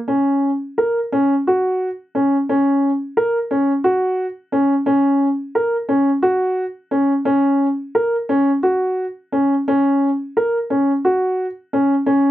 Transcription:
grand piano
0.08 C#4
0.78 A#4
1.12 C#4
1.47 F#4
2.15 C#4
2.49 C#4
3.17 A#4
3.51 C#4
3.84 F#4
4.52 C#4
4.86 C#4
5.55 A#4
5.89 C#4
6.22 F#4
6.91 C#4
7.25 C#4
7.95 A#4
8.29 C#4
8.63 F#4
9.32 C#4
9.68 C#4
10.37 A#4
10.70 C#4
11.05 F#4
11.73 C#4
12.06 C#4

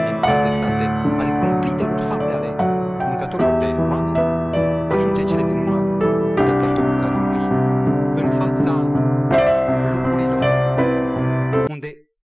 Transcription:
felt piano
Already playing: A2 E3 C4 E4 B4 C5 D5 E5
0.24 F#5
0.28 D2 A4 D5
0.67 A2
1.05 D3
1.42 F#3
1.80 A3
2.20 D5
2.59 F#3 F#5
3.00 G5
3.39 E2 G4 E5
3.78 E3
4.15 B3 E5
4.53 E3 D5
4.91 G3 G4 B4
5.30 E3
5.67 G3
6.01 E3 A4
6.37 C2 D4 G4
6.77 C3
7.15 G3
7.51 C3
7.87 D3
8.23 C3
8.60 D3
8.95 C3
9.30 C2 C5 E5
9.38 D5
9.47 E5
9.68 C3
10.04 C4
10.41 C3 D5
10.78 C4 E4 B4
11.16 C3
11.53 C4 A4

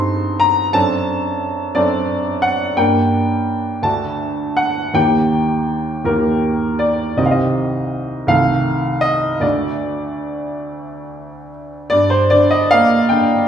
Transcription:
grand piano
Already playing: G2 C4 D#4 A4 A5 C6
0.40 A#5
0.73 F#2 C4 D4 A4 A5
1.75 F#2 C4 D4 A4 D5
2.42 F#5
2.77 G2 A#3 D4 A#4 G5
3.83 D2 A3 D4 F#4 A5
4.57 F#5
4.94 D#2 D#3 A#3 G4 G5
6.05 D#2 D#3 A#3 G4 A#4
6.79 D5
7.17 C2 D#3 C4 G4 D#5
7.26 F5
7.31 D#5
8.27 C2 D#3 A3 A4 F5
9.01 D#5
9.40 D2 D3 A3 F#4 D5
11.90 G2 D5
12.10 C5
12.30 D3 D5
12.51 D#5
12.71 A#3 F5
13.09 D3 G5

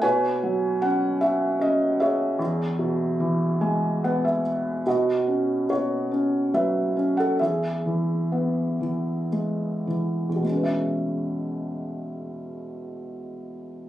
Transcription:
felt piano
0.02 B2 B4 C#5 G#5
0.43 F#3
0.82 C#4 F#5
1.21 F#4 E5
1.60 C#4 D#5
2.00 G#4 C#5 E5
2.39 E2
2.79 B2
3.20 E3
3.61 G#3 G#5
4.04 B3 F#5
4.25 E5
4.86 B2 F#4 D#5
5.27 C#4
5.69 B2 F#4 C#5
6.11 C#4
6.54 F#3 B4 E5
6.97 C#4
7.17 A4 F#5
7.39 E2 G#4 E5
7.86 E3
8.32 B3
8.81 E3
9.32 G#3
9.87 E3
10.29 E2
10.36 B2
10.43 G#3
10.50 C#4
10.57 B4
10.63 E5

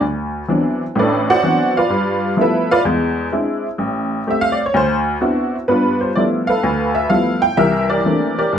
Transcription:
honky-tonk piano
0.01 D2
0.48 E3 F#3 B3 C4 D4
0.96 A1 A2 D4 D5
1.00 A4 B4
1.30 F#4 C5 D5 F#5
1.43 E3 F#3 B3 C4 D4
1.77 F4 B4 D5 F5
1.90 G2
2.37 F3 G3 A3 B3 E4
2.41 E4 A4 B4 E5
2.71 F4 B4 D5 F5
2.85 E2 G#3
3.32 G#3 C4 D4 E4
3.78 A1
4.27 A3 C4 G4 E5
4.41 F5
4.52 D5
4.66 C#5
4.74 D2 C5
5.21 B3 C4 D4 E4 F#4
5.68 G2 B3 D4 F4 B4
6.01 C5
6.15 F3 G3 A3 B3 E4 D5
6.47 A4 B4 F5
6.63 D2
6.95 E5
7.09 F3 G3 A3 B3 E4 F5
7.42 G5
7.57 C2 E3 G4 A#4 E5
7.89 G4 A#4 D5
8.05 E3 A3 A#3 C4 D4
8.38 G4 A#4 D5
8.53 G1

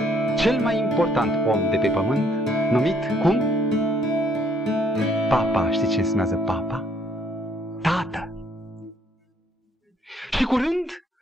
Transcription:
steel-string acoustic guitar
Already playing: D3 A3 E4
0.28 D4
0.59 A3
0.91 D4
1.22 A3
1.54 E4
1.84 D4
2.16 A3
2.46 D3 E4
2.79 D4
3.10 A3
3.41 D4
3.71 A3
4.03 E4
4.35 D4
4.66 A3
4.95 A2 E3
4.99 A3 C#4 E4

